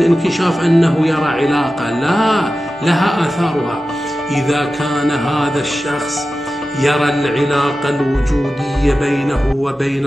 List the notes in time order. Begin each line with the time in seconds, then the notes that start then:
Already playing: D4 G4 D5 E5
0.11 D4
0.26 D4
0.41 G4
0.56 D5
0.71 E5
0.86 D4
1.02 D4
1.17 D4
1.32 G4
1.48 D5
1.63 E5
1.78 D4
1.93 D4
2.08 D4
2.23 G4
2.38 D5
2.53 E5
2.68 D4
2.83 D4
2.98 D4
3.14 A4
3.29 D5
3.44 F#5
3.59 D4
3.74 D4
3.89 D4
4.04 A4
4.19 D5
4.35 F#5
4.50 D4
4.65 D4
4.80 D4
4.95 A4
5.10 D5
5.25 F#5
5.41 D4
5.55 D4
5.71 D4
5.87 A4
6.02 D5
6.17 F#5
6.32 D4
6.47 D4
6.62 D4
6.77 A4
6.93 D5
7.08 F#5
7.23 D4
7.38 D4
7.53 D4
7.68 A4
7.84 D4
7.99 F#4
8.14 G1 B4
8.30 B4
8.45 D5
8.59 G4
8.74 G1 D4
8.89 F#4
9.05 B4
9.20 B4
9.35 G1 D5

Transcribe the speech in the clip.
انكشاف أنه يرى علاقة لا لها آثارها. إذا كان هذا الشخص يرى العلاقه الوجوديه بينه وبين